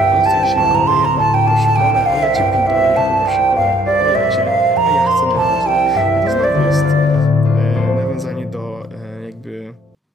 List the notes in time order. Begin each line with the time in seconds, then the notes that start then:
Already playing: C2 G2 A3 C4 D4 E4 G4 G5
0.26 C4 E4 G4 A5
0.44 G5
0.56 D1 D2 A5
0.75 A#5
0.87 D4 F4 A4 C6
1.05 A#5
1.17 A2 A5
1.34 G5
1.46 D4 F4 A4 A5
1.64 A5
1.76 C2 G5
1.94 G5
2.04 D4 E4 F5
2.10 C5
2.23 E5
2.36 G2 G5
2.53 G5
2.66 D4 E4 C5 E5
2.96 C2 A5
3.26 F4 G4 C5 G5
3.56 G2 F5
3.86 F4 G4 C5 D5
4.15 A#1 A#2 E5
4.45 D4 A#4 C5 F5
4.75 F2 A#5
5.04 D4 A#4 C5 C6
5.34 C2 C3 A5
5.65 C4 E4 G4 G5
5.95 G2 E5
6.25 C4 E4 G4 C5
6.44 D5
6.54 D2 D3
6.84 C4 D4 F4
7.14 A2
7.44 C4 D4 F4
7.74 D2 A2 F3 D4 A4 C5